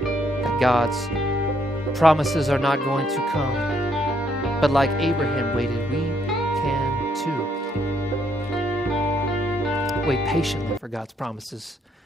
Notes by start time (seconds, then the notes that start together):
Already playing: A#3 G4 D5
0.01 G1 G#3 D4 D#4 G4 A#4
0.06 D5
0.37 D4 G4 A#4
0.42 G3 D4 A#4
0.61 G4
0.74 D4 G4 A4
0.82 A#4
0.97 G4
1.10 G1 D4 G4 A#4
1.15 G4
1.48 D4 G4 C5
1.86 D4 G4 C5
2.23 G1 D4 G4 C5 D5
2.59 D4 G4 A#4 C#5
2.81 C5
2.95 D4 G4 A#4
3.17 A#4
3.33 G1 D4 G4 C5
3.54 D4
3.69 D4 F4 G4 A#4
3.92 D4
4.06 A#3 D4 G4 A#4
4.27 C4
4.42 G1 G3 A#3 D4 F4 G4 A#4
4.80 G3 D4 G4 A#4
5.17 G3 D4 G4 A4
5.54 G1 D4 G4 A#4
5.91 D4 G4 A#4
6.27 D4 G4 A#4
6.64 G1 D4 G4 A#4
7.00 D4 G4 A#4
7.38 D4 G4 A#4
7.72 G1 D4 G4 G#4
7.76 A#4
8.11 D4 G4 C5
8.49 D4 F4 G4 A#4
8.85 G1 G3 A#3 D4 G4 A#4
8.90 D4
9.23 D4 G4 A#4
9.28 F4
9.60 D4 G4 A#4
9.65 D4
9.95 G1 D4 G4 A#4
10.03 G4
10.31 D4 G4 A4
10.69 D4 G4 C5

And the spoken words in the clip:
that God's promises are not going to come, but like Abraham waited, we can too. Wait patiently for God's promises.